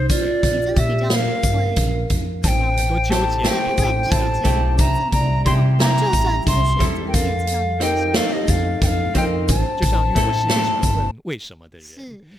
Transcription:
0.09 upright bass A#1, vibraphone F4, flute D5, kick, closed hi-hat, shaker
0.43 upright bass A#1, kick, snare, closed hi-hat
0.77 upright bass A#2, vibraphone G4, flute E5, kick, closed hi-hat
1.10 vibraphone A#4, flute F5, snare, closed hi-hat
1.43 upright bass G1, kick, closed hi-hat, shaker
1.76 upright bass A#1, kick, closed hi-hat
2.10 upright bass F2, kick, closed hi-hat
2.44 upright bass A1, vibraphone C5, flute A5, kick, closed hi-hat, shaker
2.48 flute G5
2.77 closed hi-hat, shaker
3.10 hollow-body jazz guitar A3 C4 E4 G4, vibraphone C5, flute A5, snare, closed hi-hat
3.43 hollow-body jazz guitar A3 C4 E4 G4, vibraphone C5, flute A5, snare, closed hi-hat, shaker
3.49 flute G5
3.77 upright bass A1, kick, closed hi-hat, shaker
4.11 upright bass A1, vibraphone C5, flute A5, kick, closed hi-hat, shaker
4.44 upright bass B1, hollow-body jazz guitar A3 C4 E4 G4, kick, closed hi-hat
4.79 upright bass C2, vibraphone E5, flute A#5, kick, closed hi-hat, shaker
5.12 upright bass C2, vibraphone D5, flute A#5, kick, closed hi-hat, shaker
5.45 upright bass C3, hollow-body jazz guitar G3 C4 E4 G4, vibraphone E5, flute C6, kick, closed hi-hat
5.79 hollow-body jazz guitar G3 C4 E4 G4, vibraphone E5, flute A#5, snare, closed hi-hat, shaker
6.13 upright bass A1, kick, closed hi-hat, shaker
6.47 upright bass C2, vibraphone E5, flute C6, kick, closed hi-hat, shaker
6.79 upright bass E2, hollow-body jazz guitar G3 C4 E4 A4, kick, closed hi-hat
7.07 vibraphone A#4, flute G5
7.14 upright bass F2, vibraphone A4, flute F5, kick, closed hi-hat, shaker
7.47 closed hi-hat, shaker
7.80 hollow-body jazz guitar F3 C4 D#4 G4, vibraphone A#4, flute G5, closed hi-hat
8.14 hollow-body jazz guitar A3 C4 D#4 A4, vibraphone A4, flute F5, snare, closed hi-hat, shaker
8.33 vibraphone G4, flute D#5
8.48 upright bass F2, vibraphone A4, flute F5, kick, closed hi-hat, shaker
8.82 upright bass F2, vibraphone A4, flute G5, kick, snare, closed hi-hat, shaker
8.86 flute F5
9.15 upright bass F2, hollow-body jazz guitar F3 C4 D#4 F4, vibraphone A#4, flute G5, kick, closed hi-hat
9.48 upright bass A1, vibraphone C5, flute A5, kick, closed hi-hat, shaker
9.82 upright bass A1, kick, closed hi-hat, shaker
10.15 upright bass A2, hollow-body jazz guitar A3 C4 E4 A4, kick, snare, closed hi-hat
10.49 hollow-body jazz guitar A3 C4 E4 A4, snare, closed hi-hat
10.83 upright bass G1, kick, closed hi-hat, shaker

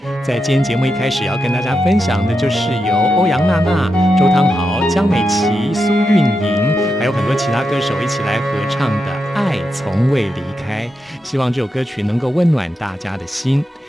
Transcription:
0.02 lute C#3, cello C#3, recorder C#5
0.30 lute C#4 F4 G#4, recorder D#5
0.59 cello C#2, recorder F5
0.86 lute C#4 F4 G#4
1.14 lute C#3, cello C#3, recorder G#5
1.43 lute C#4 F4 B4
1.71 cello F#2, lute F#2, recorder F#5
1.98 lute C#4 F#4 A#4, recorder F5
2.25 lute A#2, cello A#2, recorder F5
2.30 recorder D#5
2.53 lute C#4 F#4 A#4, recorder F5
2.81 lute G#2, cello G#2, recorder F#5
3.10 lute C#4 F#4 A#4
3.37 lute F#2, cello F#2, recorder D#5
3.64 lute C4 D#4 G#4, recorder F5
3.93 lute F#3, cello F#3, recorder F#5
4.21 lute C4 D#4 G#4
4.50 lute F2, cello F2, recorder G#5
4.80 lute C#4 F4 G#4, recorder A#5
5.10 cello G#2, lute G#2 G#3, recorder G#5
5.41 lute C#4 F4 G#4, recorder F#5
5.73 cello G#3, lute G#3, recorder F5
6.07 lute C#4 F4 G#4
6.40 lute G#2 G#3, cello G#2, recorder D#5
6.76 lute C4 F#4 G#4
7.11 cello C#3, lute C#3, recorder C#5
7.18 lute C#4
7.26 lute F4
7.32 lute G#4
7.39 lute F5

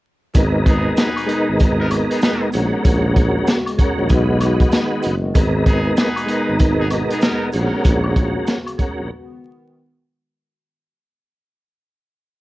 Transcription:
0.33 tuba G#1, analog synth pad B2 G#3 B3 D#4, tonewheel organ G#3 B3 D#4 A#4, kick, closed hi-hat, maracas
0.65 trumpet section B3 D#4 G#4, kick, closed hi-hat, maracas
0.96 trumpet section D#4 G#4 B4, snare, closed hi-hat, maracas
1.16 closed hi-hat, high woodblock
1.26 tonewheel organ G#3 B3 D#4 A#4, closed hi-hat, maracas
1.49 tuba G#1
1.59 kick, closed hi-hat, maracas
1.79 trumpet section B3 D#4 A#4
1.90 tonewheel organ G#3 B3 D#4 A#4, closed hi-hat, high woodblock, maracas
2.11 trumpet section B3 D#4 G#4, closed hi-hat
2.21 trumpet section D#4 G#4 B4, snare, closed hi-hat, maracas
2.51 tuba A#1, analog synth pad C#3 F#4, tonewheel organ G#3 C#4 F#4, closed hi-hat, maracas
2.55 tonewheel organ A#4
2.82 tuba A#1, tonewheel organ G#3 C#4 F#4 A#4, kick, closed hi-hat, maracas
3.16 kick, closed hi-hat, maracas
3.47 snare, closed hi-hat, maracas
3.66 closed hi-hat, high woodblock
3.78 tonewheel organ G#3 C#4 F#4 A#4, kick, closed hi-hat, maracas
3.99 tuba A#1
4.08 tuba B1, analog synth pad D#3 B3, tonewheel organ G#3 D#4 F#4 B4, kick, closed hi-hat, maracas
4.39 tonewheel organ G#3 D#4 F#4 B4, closed hi-hat, high woodblock, maracas
4.60 kick, closed hi-hat
4.71 snare, closed hi-hat, maracas
5.02 tuba F#1, closed hi-hat, maracas
5.34 tuba G#1, analog synth pad B2 B3 D#4, tonewheel organ G#3 B3 D#4 A#4, kick, closed hi-hat, maracas
5.65 trumpet section B3 D#4 G#4, kick, closed hi-hat, maracas
5.97 trumpet section D#4 G#4 B4, snare, closed hi-hat, maracas
6.16 closed hi-hat, high woodblock
6.26 tonewheel organ G#3 B3 D#4 A#4, closed hi-hat, maracas
6.49 tuba G#1
6.59 kick, closed hi-hat, maracas
6.79 trumpet section B3 D#4 G#4
6.90 tonewheel organ G#3 B3 D#4 A#4, closed hi-hat, high woodblock, maracas
7.10 trumpet section B3 D#4 G#4, closed hi-hat
7.21 trumpet section B3 D#4 A#4, snare, closed hi-hat, maracas
7.52 tuba A#1, analog synth pad C#3 F#4, tonewheel organ G#3 C#4 F#4 A#4, closed hi-hat, maracas
7.82 tuba A#1, tonewheel organ G#3 C#4 F#4 A#4, kick, closed hi-hat, maracas
8.04 high woodblock
8.16 kick, closed hi-hat, maracas
8.47 snare, closed hi-hat, maracas
8.66 closed hi-hat, high woodblock
8.78 tonewheel organ G#3 C#4 F#4 A#4, kick, closed hi-hat, maracas
8.99 tuba A#1
9.07 analog synth pad D#3 B3

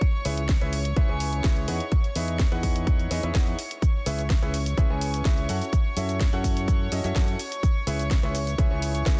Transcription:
Already playing: violin section C#5 C#6
0.01 kick, closed hi-hat
0.25 fingered electric bass C#2, upright piano C#4 E4 G#4 B4 E5, open hi-hat
0.38 closed hi-hat
0.49 kick, snare, closed hi-hat
0.61 fingered electric bass C#2, upright piano C#4 E4 G#4 B4 E5, closed hi-hat
0.73 open hi-hat
0.85 closed hi-hat
0.96 fingered electric bass C#2, upright piano C#4 E4 G#4 B4 E5, kick, closed hi-hat
1.09 fingered electric bass C#2, upright piano C#4 E4 G#4 B4 G#5
1.20 open hi-hat
1.33 closed hi-hat
1.44 fingered electric bass C#2, upright piano C#4 E4 G#4 B4 E5, kick, snare, closed hi-hat
1.57 closed hi-hat
1.68 fingered electric bass E2, upright piano D#4 E4 G#4 B4 F#5, open hi-hat
1.80 closed hi-hat
1.92 kick, closed hi-hat
2.04 closed hi-hat
2.16 fingered electric bass E2, upright piano D#4 E4 G#4 B4 E5, open hi-hat
2.28 closed hi-hat
2.39 kick, snare, closed hi-hat
2.52 fingered electric bass E2, upright piano D#4 E4 G#4 B4 F#5, closed hi-hat
2.63 kick, open hi-hat
2.76 closed hi-hat
2.87 kick, closed hi-hat
2.99 closed hi-hat
3.11 fingered electric bass E2, upright piano D#4 E4 G#4 B4 D#5, open hi-hat
3.23 fingered electric bass E2, upright piano D#4 E4 G#4 B4 E5, closed hi-hat
3.35 fingered electric bass E2, upright piano E4 G#4 B4 F#5, kick, snare, closed hi-hat
3.47 closed hi-hat
3.59 open hi-hat
3.71 closed hi-hat
3.82 violin section C#5 C#6, kick, closed hi-hat, shaker
4.06 fingered electric bass C#2, upright piano C#4 E4 G#4 B4 E5, open hi-hat, shaker
4.19 closed hi-hat, shaker
4.30 kick, snare, closed hi-hat, shaker
4.42 fingered electric bass C#2, upright piano C#4 E4 G#4 B4 E5, closed hi-hat
4.54 open hi-hat, shaker
4.66 closed hi-hat, shaker
4.78 fingered electric bass C#2, upright piano C#4 E4 G#4 B4 E5, kick, closed hi-hat, shaker
4.90 fingered electric bass C#2, upright piano C#4 E4 G#4 B4 G#5
5.01 open hi-hat, shaker
5.14 closed hi-hat, shaker
5.25 fingered electric bass C#2, upright piano C#4 E4 G#4 B4 E5, kick, snare, closed hi-hat, shaker
5.38 closed hi-hat
5.49 fingered electric bass F#2, upright piano C#4 E4 F#4 A4 F#5, open hi-hat, shaker
5.62 closed hi-hat, shaker
5.73 kick, closed hi-hat, shaker
5.97 fingered electric bass F#2, upright piano C#4 E4 F#4 A4 E5, open hi-hat, shaker
6.09 closed hi-hat, shaker
6.20 kick, snare, closed hi-hat, shaker
6.33 fingered electric bass F#2, upright piano C#4 E4 F#4 A4 F#5, closed hi-hat
6.44 kick, open hi-hat, shaker
6.57 closed hi-hat, shaker
6.68 kick, closed hi-hat, shaker
6.92 fingered electric bass F#2, upright piano C#4 E4 F#4 A4 D#5, open hi-hat, shaker
7.04 fingered electric bass F#2, upright piano C#4 E4 F#4 A4 E5, closed hi-hat, shaker
7.16 fingered electric bass F#2, upright piano C#4 E4 F#4 A4 F#5, kick, snare, closed hi-hat, shaker
7.28 closed hi-hat
7.39 open hi-hat, shaker
7.52 closed hi-hat, shaker
7.63 kick, closed hi-hat, shaker
7.87 fingered electric bass C#2, upright piano C#4 E4 G#4 B4 E5, open hi-hat, shaker
7.99 closed hi-hat, shaker
8.11 kick, snare, closed hi-hat, shaker
8.23 fingered electric bass C#2, upright piano C#4 E4 G#4 B4 E5, closed hi-hat
8.35 open hi-hat, shaker
8.47 closed hi-hat, shaker
8.58 fingered electric bass C#2, upright piano C#4 E4 G#4 B4 E5, kick, closed hi-hat, shaker
8.71 fingered electric bass C#2, upright piano C#4 E4 G#4 B4 G#5
8.82 open hi-hat, shaker
8.95 closed hi-hat, shaker
9.06 fingered electric bass C#2, upright piano C#4 E4 G#4 B4 E5, kick, snare, closed hi-hat, shaker

